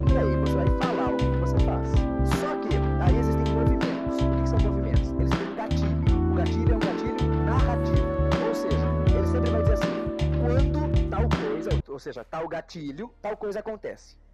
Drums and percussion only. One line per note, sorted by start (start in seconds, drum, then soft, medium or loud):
0.07 kick loud
0.07 closed hi-hat medium
0.46 closed hi-hat medium
0.67 kick medium
0.82 snare loud
0.82 clap medium
0.82 closed hi-hat medium
1.19 closed hi-hat medium
1.57 kick medium
1.57 closed hi-hat medium
1.94 kick medium
1.94 closed hi-hat medium
2.31 snare loud
2.31 clap medium
2.31 closed hi-hat medium
2.71 closed hi-hat medium
3.07 kick loud
3.07 closed hi-hat medium
3.46 closed hi-hat medium
3.67 kick medium
3.82 snare loud
3.82 clap loud
3.82 closed hi-hat medium
4.19 closed hi-hat medium
4.57 kick medium
4.57 closed hi-hat medium
4.94 kick medium
4.94 closed hi-hat medium
5.31 snare loud
5.31 clap medium
5.31 closed hi-hat medium
5.71 closed hi-hat medium
6.07 kick loud
6.07 closed hi-hat medium
6.46 closed hi-hat medium
6.67 kick medium
6.82 snare loud
6.82 clap medium
6.82 closed hi-hat medium
7.18 closed hi-hat medium
7.57 kick medium
7.57 closed hi-hat medium
7.94 kick medium
7.94 closed hi-hat medium
8.32 snare loud
8.32 clap medium
8.32 closed hi-hat medium
8.71 closed hi-hat medium
9.07 kick loud
9.07 closed hi-hat medium
9.46 closed hi-hat medium
9.67 kick medium
9.82 snare loud
9.82 clap medium
9.82 closed hi-hat medium
10.19 closed hi-hat medium
10.57 kick medium
10.57 closed hi-hat medium
10.94 kick medium
10.94 closed hi-hat medium
11.31 snare loud
11.31 clap medium
11.31 closed hi-hat medium
11.71 closed hi-hat medium